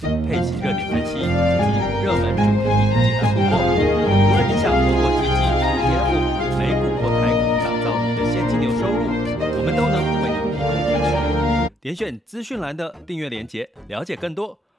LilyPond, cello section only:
\new Staff \with { instrumentName = "Cello section" } { \clef bass \time 4/4 \key ees \major \tempo 4 = 103 ees,8 f,8 g,8 ees,8 \tuplet 3/2 { f,4 aes,8 } g,8 f,8 | aes,8 aes,8 bes,8 aes,16 g,16 f,8 ees,8 g,8 f,16 ees,16 | c4 c4 c4 c4 | bes,4 bes,4 bes,4 bes,4 |
ees2 d2 | }